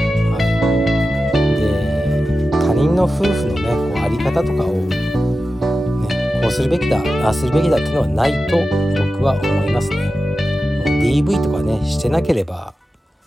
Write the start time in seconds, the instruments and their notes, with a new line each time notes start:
Already playing: fm electric piano A2 C#4 E4 A4 B4 C#5, lead electric guitar C#5
0.15 fretless electric bass A1
0.38 fretless electric bass A1, lead electric guitar E5
0.62 fretless electric bass B1, fm electric piano C#4 E4 A4 B4 C#5
0.86 fretless electric bass A1, lead electric guitar E5
1.10 fretless electric bass C#2
1.33 fretless electric bass D2, fm electric piano D3 D4 E4 F#4 A4 D5, lead electric guitar D5
1.58 fretless electric bass D2
1.81 fretless electric bass D2
2.05 fretless electric bass D2
2.29 fretless electric bass D2
2.52 fretless electric bass E2, fm electric piano D4 E4 F#4 A4 D5
2.77 fretless electric bass D2
3.00 fretless electric bass C#2
3.24 fretless electric bass D2, fm electric piano D3 D4 F#4 A4 D5, lead electric guitar B4
3.48 fretless electric bass D2
3.57 lead electric guitar A4
3.71 fretless electric bass D2, fm electric piano D4 F#4 A4 D5
3.95 fretless electric bass D2, lead electric guitar E4
4.19 fretless electric bass D2, lead electric guitar F#4
4.43 fretless electric bass D2
4.67 fretless electric bass F#2
4.91 fretless electric bass A1, lead electric guitar D5
5.14 fretless electric bass B1, fm electric piano B2 D4 F#4 B4 D5
5.38 fretless electric bass B1
5.61 fretless electric bass B1, fm electric piano D4 F#4 B4 D5
5.86 fretless electric bass B1
6.10 fretless electric bass B1, lead electric guitar D5
6.34 fretless electric bass B1
6.43 lead electric guitar B4
6.57 fretless electric bass D2
6.81 fretless electric bass C#2, lead electric guitar F#4
7.04 fretless electric bass D2, fm electric piano D3 D4 F#4 A4 D5, lead electric guitar A4
7.29 fretless electric bass D2
7.52 fretless electric bass D2, fm electric piano D4 F#4 A4 D5
7.76 fretless electric bass D2, lead electric guitar D5
8.00 fretless electric bass D2
8.24 fretless electric bass D2, lead electric guitar E5
8.48 fretless electric bass F#2, lead electric guitar D5
8.71 fretless electric bass G1, fm electric piano G2 D4 G4 B4 D5
8.96 lead electric guitar B4
9.19 fretless electric bass G1
9.42 fretless electric bass G1, fm electric piano D4 G4 B4 C#5, lead electric guitar A4
9.49 fm electric piano D5
9.67 fretless electric bass G1, lead electric guitar G4
9.91 fretless electric bass G1, lead electric guitar B4
10.15 fretless electric bass G1
10.39 fretless electric bass G1, lead electric guitar D5
10.62 fretless electric bass C#2
10.85 fretless electric bass D2, fm electric piano D3 D4 F#4 A4 D5, lead electric guitar F#5
11.09 fretless electric bass D2
11.32 fretless electric bass D2, fm electric piano D4 F#4 A4 D5
11.57 fretless electric bass D2
11.81 fretless electric bass D2
12.05 fretless electric bass D2